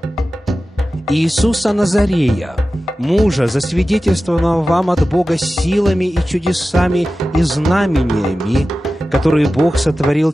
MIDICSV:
0, 0, Header, 1, 5, 480
1, 0, Start_track
1, 0, Tempo, 298805
1, 2217, Time_signature, 12, 3, 24, 8
1, 16223, End_track
2, 0, Start_track
2, 0, Title_t, "Bombo"
2, 287, Note_on_c, 9, 37, 90
2, 287, Note_on_c, 9, 43, 85
2, 448, Note_off_c, 9, 37, 0
2, 448, Note_off_c, 9, 43, 0
2, 535, Note_on_c, 9, 37, 28
2, 695, Note_off_c, 9, 37, 0
2, 1244, Note_on_c, 9, 43, 100
2, 1405, Note_off_c, 9, 43, 0
2, 1492, Note_on_c, 9, 37, 30
2, 1652, Note_off_c, 9, 37, 0
2, 1734, Note_on_c, 9, 37, 97
2, 1894, Note_off_c, 9, 37, 0
2, 2225, Note_on_c, 9, 43, 113
2, 2386, Note_off_c, 9, 43, 0
2, 3185, Note_on_c, 9, 37, 97
2, 3185, Note_on_c, 9, 43, 96
2, 3345, Note_off_c, 9, 37, 0
2, 3345, Note_off_c, 9, 43, 0
2, 3435, Note_on_c, 9, 37, 31
2, 3595, Note_off_c, 9, 37, 0
2, 4140, Note_on_c, 9, 43, 104
2, 4300, Note_off_c, 9, 43, 0
2, 4384, Note_on_c, 9, 37, 29
2, 4545, Note_off_c, 9, 37, 0
2, 4627, Note_on_c, 9, 37, 95
2, 4787, Note_off_c, 9, 37, 0
2, 5101, Note_on_c, 9, 43, 99
2, 5262, Note_off_c, 9, 43, 0
2, 6058, Note_on_c, 9, 43, 92
2, 6218, Note_off_c, 9, 43, 0
2, 6308, Note_on_c, 9, 37, 30
2, 6468, Note_off_c, 9, 37, 0
2, 7025, Note_on_c, 9, 43, 97
2, 7185, Note_off_c, 9, 43, 0
2, 7270, Note_on_c, 9, 37, 29
2, 7431, Note_off_c, 9, 37, 0
2, 7507, Note_on_c, 9, 37, 85
2, 7668, Note_off_c, 9, 37, 0
2, 7992, Note_on_c, 9, 43, 97
2, 8153, Note_off_c, 9, 43, 0
2, 8244, Note_on_c, 9, 37, 28
2, 8404, Note_off_c, 9, 37, 0
2, 8476, Note_on_c, 9, 37, 30
2, 8636, Note_off_c, 9, 37, 0
2, 8961, Note_on_c, 9, 37, 89
2, 8961, Note_on_c, 9, 43, 85
2, 9122, Note_off_c, 9, 37, 0
2, 9122, Note_off_c, 9, 43, 0
2, 9191, Note_on_c, 9, 37, 25
2, 9352, Note_off_c, 9, 37, 0
2, 9903, Note_on_c, 9, 43, 99
2, 10064, Note_off_c, 9, 43, 0
2, 10386, Note_on_c, 9, 37, 87
2, 10546, Note_off_c, 9, 37, 0
2, 10626, Note_on_c, 9, 37, 30
2, 10787, Note_off_c, 9, 37, 0
2, 10863, Note_on_c, 9, 43, 99
2, 11024, Note_off_c, 9, 43, 0
2, 11805, Note_on_c, 9, 37, 91
2, 11805, Note_on_c, 9, 43, 91
2, 11965, Note_off_c, 9, 37, 0
2, 11965, Note_off_c, 9, 43, 0
2, 12054, Note_on_c, 9, 37, 30
2, 12215, Note_off_c, 9, 37, 0
2, 12780, Note_on_c, 9, 43, 104
2, 12941, Note_off_c, 9, 43, 0
2, 13021, Note_on_c, 9, 37, 29
2, 13182, Note_off_c, 9, 37, 0
2, 13243, Note_on_c, 9, 37, 95
2, 13403, Note_off_c, 9, 37, 0
2, 13722, Note_on_c, 9, 43, 103
2, 13882, Note_off_c, 9, 43, 0
2, 14688, Note_on_c, 9, 37, 97
2, 14688, Note_on_c, 9, 43, 91
2, 14849, Note_off_c, 9, 37, 0
2, 14849, Note_off_c, 9, 43, 0
2, 14917, Note_on_c, 9, 37, 30
2, 15077, Note_off_c, 9, 37, 0
2, 15652, Note_on_c, 9, 43, 108
2, 15813, Note_off_c, 9, 43, 0
2, 15894, Note_on_c, 9, 37, 31
2, 16055, Note_off_c, 9, 37, 0
2, 16120, Note_on_c, 9, 37, 93
2, 16223, Note_off_c, 9, 37, 0
2, 16223, End_track
3, 0, Start_track
3, 0, Title_t, "Djembe"
3, 299, Note_on_c, 9, 62, 22
3, 299, Note_on_c, 9, 63, 69
3, 460, Note_off_c, 9, 62, 0
3, 460, Note_off_c, 9, 63, 0
3, 537, Note_on_c, 9, 62, 49
3, 698, Note_off_c, 9, 62, 0
3, 790, Note_on_c, 9, 64, 67
3, 951, Note_off_c, 9, 64, 0
3, 1272, Note_on_c, 9, 62, 68
3, 1433, Note_off_c, 9, 62, 0
3, 1755, Note_on_c, 9, 63, 65
3, 1916, Note_off_c, 9, 63, 0
3, 1989, Note_on_c, 9, 62, 52
3, 2150, Note_off_c, 9, 62, 0
3, 2221, Note_on_c, 9, 64, 61
3, 2382, Note_off_c, 9, 64, 0
3, 2697, Note_on_c, 9, 62, 65
3, 2858, Note_off_c, 9, 62, 0
3, 3186, Note_on_c, 9, 62, 20
3, 3186, Note_on_c, 9, 63, 64
3, 3346, Note_off_c, 9, 62, 0
3, 3346, Note_off_c, 9, 63, 0
3, 3413, Note_on_c, 9, 62, 49
3, 3574, Note_off_c, 9, 62, 0
3, 3662, Note_on_c, 9, 64, 69
3, 3823, Note_off_c, 9, 64, 0
3, 4142, Note_on_c, 9, 62, 68
3, 4303, Note_off_c, 9, 62, 0
3, 4874, Note_on_c, 9, 62, 53
3, 5035, Note_off_c, 9, 62, 0
3, 5110, Note_on_c, 9, 64, 64
3, 5271, Note_off_c, 9, 64, 0
3, 5593, Note_on_c, 9, 62, 78
3, 5754, Note_off_c, 9, 62, 0
3, 6075, Note_on_c, 9, 62, 23
3, 6075, Note_on_c, 9, 63, 72
3, 6235, Note_off_c, 9, 62, 0
3, 6235, Note_off_c, 9, 63, 0
3, 6312, Note_on_c, 9, 62, 56
3, 6472, Note_off_c, 9, 62, 0
3, 6548, Note_on_c, 9, 64, 74
3, 6709, Note_off_c, 9, 64, 0
3, 7042, Note_on_c, 9, 62, 74
3, 7202, Note_off_c, 9, 62, 0
3, 7521, Note_on_c, 9, 63, 75
3, 7682, Note_off_c, 9, 63, 0
3, 7748, Note_on_c, 9, 62, 56
3, 7908, Note_off_c, 9, 62, 0
3, 7983, Note_on_c, 9, 64, 74
3, 8144, Note_off_c, 9, 64, 0
3, 8238, Note_on_c, 9, 62, 23
3, 8398, Note_off_c, 9, 62, 0
3, 8468, Note_on_c, 9, 62, 73
3, 8628, Note_off_c, 9, 62, 0
3, 8949, Note_on_c, 9, 63, 76
3, 9109, Note_off_c, 9, 63, 0
3, 9192, Note_on_c, 9, 62, 56
3, 9353, Note_off_c, 9, 62, 0
3, 9433, Note_on_c, 9, 64, 76
3, 9594, Note_off_c, 9, 64, 0
3, 9903, Note_on_c, 9, 62, 81
3, 10063, Note_off_c, 9, 62, 0
3, 10382, Note_on_c, 9, 63, 76
3, 10543, Note_off_c, 9, 63, 0
3, 10613, Note_on_c, 9, 62, 54
3, 10774, Note_off_c, 9, 62, 0
3, 10840, Note_on_c, 9, 62, 101
3, 10852, Note_on_c, 9, 64, 71
3, 11001, Note_off_c, 9, 62, 0
3, 11012, Note_off_c, 9, 64, 0
3, 11084, Note_on_c, 9, 63, 76
3, 11245, Note_off_c, 9, 63, 0
3, 11319, Note_on_c, 9, 62, 81
3, 11340, Note_off_c, 9, 62, 0
3, 11340, Note_on_c, 9, 62, 75
3, 11501, Note_off_c, 9, 62, 0
3, 11564, Note_on_c, 9, 62, 100
3, 11725, Note_off_c, 9, 62, 0
3, 11805, Note_on_c, 9, 63, 80
3, 11824, Note_off_c, 9, 63, 0
3, 11824, Note_on_c, 9, 63, 77
3, 11985, Note_off_c, 9, 63, 0
3, 12044, Note_on_c, 9, 62, 77
3, 12058, Note_off_c, 9, 62, 0
3, 12058, Note_on_c, 9, 62, 55
3, 12218, Note_off_c, 9, 62, 0
3, 12289, Note_on_c, 9, 62, 103
3, 12296, Note_on_c, 9, 64, 70
3, 12449, Note_off_c, 9, 62, 0
3, 12457, Note_off_c, 9, 64, 0
3, 12543, Note_on_c, 9, 63, 80
3, 12704, Note_off_c, 9, 63, 0
3, 12780, Note_on_c, 9, 62, 75
3, 12787, Note_off_c, 9, 62, 0
3, 12787, Note_on_c, 9, 62, 75
3, 12947, Note_off_c, 9, 62, 0
3, 13006, Note_on_c, 9, 62, 101
3, 13166, Note_off_c, 9, 62, 0
3, 13258, Note_on_c, 9, 63, 80
3, 13267, Note_off_c, 9, 63, 0
3, 13267, Note_on_c, 9, 63, 73
3, 13428, Note_off_c, 9, 63, 0
3, 13497, Note_on_c, 9, 62, 74
3, 13498, Note_off_c, 9, 62, 0
3, 13498, Note_on_c, 9, 62, 51
3, 13659, Note_off_c, 9, 62, 0
3, 13723, Note_on_c, 9, 64, 66
3, 13883, Note_off_c, 9, 64, 0
3, 13970, Note_on_c, 9, 62, 99
3, 14131, Note_off_c, 9, 62, 0
3, 14212, Note_on_c, 9, 62, 75
3, 14214, Note_on_c, 9, 63, 87
3, 14373, Note_off_c, 9, 62, 0
3, 14375, Note_off_c, 9, 63, 0
3, 14692, Note_on_c, 9, 62, 109
3, 14707, Note_off_c, 9, 62, 0
3, 14707, Note_on_c, 9, 62, 25
3, 14707, Note_on_c, 9, 63, 78
3, 14868, Note_off_c, 9, 62, 0
3, 14868, Note_off_c, 9, 63, 0
3, 14928, Note_on_c, 9, 63, 81
3, 14941, Note_on_c, 9, 62, 56
3, 15089, Note_off_c, 9, 63, 0
3, 15102, Note_off_c, 9, 62, 0
3, 15182, Note_on_c, 9, 64, 78
3, 15342, Note_off_c, 9, 64, 0
3, 15406, Note_on_c, 9, 62, 101
3, 15566, Note_off_c, 9, 62, 0
3, 15638, Note_on_c, 9, 63, 76
3, 15662, Note_on_c, 9, 62, 79
3, 15799, Note_off_c, 9, 63, 0
3, 15822, Note_off_c, 9, 62, 0
3, 16124, Note_on_c, 9, 62, 105
3, 16134, Note_on_c, 9, 63, 82
3, 16223, Note_off_c, 9, 62, 0
3, 16223, Note_off_c, 9, 63, 0
3, 16223, End_track
4, 0, Start_track
4, 0, Title_t, "Shekere"
4, 283, Note_on_c, 9, 82, 18
4, 443, Note_off_c, 9, 82, 0
4, 759, Note_on_c, 9, 82, 58
4, 920, Note_off_c, 9, 82, 0
4, 1964, Note_on_c, 9, 82, 14
4, 2124, Note_off_c, 9, 82, 0
4, 2212, Note_on_c, 9, 82, 49
4, 2372, Note_off_c, 9, 82, 0
4, 2692, Note_on_c, 9, 82, 16
4, 2852, Note_off_c, 9, 82, 0
4, 3170, Note_on_c, 9, 82, 17
4, 3331, Note_off_c, 9, 82, 0
4, 3654, Note_on_c, 9, 82, 51
4, 3814, Note_off_c, 9, 82, 0
4, 4854, Note_on_c, 9, 82, 16
4, 5015, Note_off_c, 9, 82, 0
4, 5104, Note_on_c, 9, 82, 58
4, 5265, Note_off_c, 9, 82, 0
4, 5593, Note_on_c, 9, 82, 18
4, 5753, Note_off_c, 9, 82, 0
4, 6079, Note_on_c, 9, 82, 18
4, 6240, Note_off_c, 9, 82, 0
4, 6552, Note_on_c, 9, 82, 56
4, 6713, Note_off_c, 9, 82, 0
4, 7759, Note_on_c, 9, 82, 18
4, 7920, Note_off_c, 9, 82, 0
4, 7986, Note_on_c, 9, 82, 61
4, 8146, Note_off_c, 9, 82, 0
4, 8714, Note_on_c, 9, 82, 19
4, 8875, Note_off_c, 9, 82, 0
4, 8943, Note_on_c, 9, 82, 19
4, 9103, Note_off_c, 9, 82, 0
4, 9416, Note_on_c, 9, 82, 54
4, 9577, Note_off_c, 9, 82, 0
4, 9668, Note_on_c, 9, 82, 19
4, 9829, Note_off_c, 9, 82, 0
4, 9898, Note_on_c, 9, 82, 19
4, 10059, Note_off_c, 9, 82, 0
4, 10382, Note_on_c, 9, 82, 19
4, 10543, Note_off_c, 9, 82, 0
4, 10632, Note_on_c, 9, 82, 18
4, 10793, Note_off_c, 9, 82, 0
4, 10869, Note_on_c, 9, 82, 67
4, 11029, Note_off_c, 9, 82, 0
4, 11355, Note_on_c, 9, 82, 22
4, 11516, Note_off_c, 9, 82, 0
4, 11839, Note_on_c, 9, 82, 22
4, 12000, Note_off_c, 9, 82, 0
4, 12294, Note_on_c, 9, 82, 67
4, 12454, Note_off_c, 9, 82, 0
4, 13500, Note_on_c, 9, 82, 19
4, 13661, Note_off_c, 9, 82, 0
4, 13740, Note_on_c, 9, 82, 67
4, 13901, Note_off_c, 9, 82, 0
4, 14218, Note_on_c, 9, 82, 21
4, 14378, Note_off_c, 9, 82, 0
4, 14703, Note_on_c, 9, 82, 20
4, 14863, Note_off_c, 9, 82, 0
4, 15173, Note_on_c, 9, 82, 61
4, 15333, Note_off_c, 9, 82, 0
4, 16223, End_track
5, 0, Start_track
5, 0, Title_t, "Drums"
5, 52, Note_on_c, 9, 56, 47
5, 54, Note_on_c, 9, 63, 58
5, 213, Note_off_c, 9, 56, 0
5, 214, Note_off_c, 9, 63, 0
5, 534, Note_on_c, 9, 56, 46
5, 695, Note_off_c, 9, 56, 0
5, 763, Note_on_c, 9, 64, 74
5, 778, Note_on_c, 9, 56, 46
5, 924, Note_off_c, 9, 64, 0
5, 939, Note_off_c, 9, 56, 0
5, 1262, Note_on_c, 9, 56, 47
5, 1423, Note_off_c, 9, 56, 0
5, 1499, Note_on_c, 9, 63, 55
5, 1660, Note_off_c, 9, 63, 0
5, 1737, Note_on_c, 9, 56, 46
5, 1898, Note_off_c, 9, 56, 0
5, 2211, Note_on_c, 9, 56, 57
5, 2216, Note_on_c, 9, 64, 71
5, 2372, Note_off_c, 9, 56, 0
5, 2377, Note_off_c, 9, 64, 0
5, 2467, Note_on_c, 9, 56, 48
5, 2627, Note_off_c, 9, 56, 0
5, 2935, Note_on_c, 9, 56, 49
5, 2937, Note_on_c, 9, 63, 55
5, 3095, Note_off_c, 9, 56, 0
5, 3098, Note_off_c, 9, 63, 0
5, 3419, Note_on_c, 9, 56, 47
5, 3580, Note_off_c, 9, 56, 0
5, 3665, Note_on_c, 9, 64, 68
5, 3678, Note_on_c, 9, 56, 51
5, 3825, Note_off_c, 9, 64, 0
5, 3839, Note_off_c, 9, 56, 0
5, 4152, Note_on_c, 9, 56, 51
5, 4312, Note_off_c, 9, 56, 0
5, 4393, Note_on_c, 9, 63, 51
5, 4554, Note_off_c, 9, 63, 0
5, 4637, Note_on_c, 9, 56, 50
5, 4797, Note_off_c, 9, 56, 0
5, 5112, Note_on_c, 9, 64, 64
5, 5113, Note_on_c, 9, 56, 60
5, 5273, Note_off_c, 9, 56, 0
5, 5273, Note_off_c, 9, 64, 0
5, 5347, Note_on_c, 9, 56, 52
5, 5508, Note_off_c, 9, 56, 0
5, 5838, Note_on_c, 9, 56, 49
5, 5838, Note_on_c, 9, 63, 50
5, 5999, Note_off_c, 9, 56, 0
5, 5999, Note_off_c, 9, 63, 0
5, 6324, Note_on_c, 9, 56, 47
5, 6484, Note_off_c, 9, 56, 0
5, 6552, Note_on_c, 9, 64, 68
5, 6557, Note_on_c, 9, 56, 48
5, 6713, Note_off_c, 9, 64, 0
5, 6718, Note_off_c, 9, 56, 0
5, 7033, Note_on_c, 9, 56, 51
5, 7194, Note_off_c, 9, 56, 0
5, 7281, Note_on_c, 9, 63, 48
5, 7442, Note_off_c, 9, 63, 0
5, 7515, Note_on_c, 9, 56, 46
5, 7675, Note_off_c, 9, 56, 0
5, 7987, Note_on_c, 9, 63, 18
5, 7987, Note_on_c, 9, 64, 60
5, 7996, Note_on_c, 9, 56, 56
5, 8148, Note_off_c, 9, 63, 0
5, 8148, Note_off_c, 9, 64, 0
5, 8157, Note_off_c, 9, 56, 0
5, 8247, Note_on_c, 9, 56, 44
5, 8407, Note_off_c, 9, 56, 0
5, 8462, Note_on_c, 9, 63, 21
5, 8623, Note_off_c, 9, 63, 0
5, 8705, Note_on_c, 9, 63, 50
5, 8708, Note_on_c, 9, 56, 48
5, 8865, Note_off_c, 9, 63, 0
5, 8869, Note_off_c, 9, 56, 0
5, 9191, Note_on_c, 9, 56, 47
5, 9352, Note_off_c, 9, 56, 0
5, 9409, Note_on_c, 9, 63, 20
5, 9409, Note_on_c, 9, 64, 63
5, 9441, Note_on_c, 9, 56, 44
5, 9569, Note_off_c, 9, 63, 0
5, 9569, Note_off_c, 9, 64, 0
5, 9602, Note_off_c, 9, 56, 0
5, 9658, Note_on_c, 9, 63, 21
5, 9819, Note_off_c, 9, 63, 0
5, 9909, Note_on_c, 9, 56, 49
5, 9909, Note_on_c, 9, 63, 21
5, 10069, Note_off_c, 9, 56, 0
5, 10069, Note_off_c, 9, 63, 0
5, 10136, Note_on_c, 9, 63, 51
5, 10296, Note_off_c, 9, 63, 0
5, 10389, Note_on_c, 9, 56, 46
5, 10549, Note_off_c, 9, 56, 0
5, 10625, Note_on_c, 9, 63, 23
5, 10786, Note_off_c, 9, 63, 0
5, 10850, Note_on_c, 9, 64, 67
5, 10861, Note_on_c, 9, 56, 58
5, 11011, Note_off_c, 9, 64, 0
5, 11022, Note_off_c, 9, 56, 0
5, 11113, Note_on_c, 9, 56, 46
5, 11274, Note_off_c, 9, 56, 0
5, 11589, Note_on_c, 9, 63, 58
5, 11591, Note_on_c, 9, 56, 48
5, 11749, Note_off_c, 9, 63, 0
5, 11752, Note_off_c, 9, 56, 0
5, 12073, Note_on_c, 9, 56, 49
5, 12233, Note_off_c, 9, 56, 0
5, 12299, Note_on_c, 9, 64, 72
5, 12321, Note_on_c, 9, 56, 48
5, 12460, Note_off_c, 9, 64, 0
5, 12482, Note_off_c, 9, 56, 0
5, 12806, Note_on_c, 9, 56, 53
5, 12967, Note_off_c, 9, 56, 0
5, 13029, Note_on_c, 9, 63, 55
5, 13189, Note_off_c, 9, 63, 0
5, 13278, Note_on_c, 9, 56, 49
5, 13439, Note_off_c, 9, 56, 0
5, 13739, Note_on_c, 9, 56, 65
5, 13740, Note_on_c, 9, 64, 79
5, 13900, Note_off_c, 9, 56, 0
5, 13901, Note_off_c, 9, 64, 0
5, 13986, Note_on_c, 9, 56, 50
5, 14146, Note_off_c, 9, 56, 0
5, 14464, Note_on_c, 9, 63, 56
5, 14471, Note_on_c, 9, 56, 53
5, 14624, Note_off_c, 9, 63, 0
5, 14631, Note_off_c, 9, 56, 0
5, 14941, Note_on_c, 9, 56, 51
5, 15102, Note_off_c, 9, 56, 0
5, 15177, Note_on_c, 9, 64, 69
5, 15181, Note_on_c, 9, 56, 52
5, 15338, Note_off_c, 9, 64, 0
5, 15341, Note_off_c, 9, 56, 0
5, 15655, Note_on_c, 9, 56, 53
5, 15816, Note_off_c, 9, 56, 0
5, 15892, Note_on_c, 9, 63, 59
5, 16053, Note_off_c, 9, 63, 0
5, 16133, Note_on_c, 9, 56, 49
5, 16223, Note_off_c, 9, 56, 0
5, 16223, End_track
0, 0, End_of_file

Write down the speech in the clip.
Иисуса Назарея, мужа, засвидетельствованного вам от Бога силами и чудесами и знамениями, которые Бог сотворил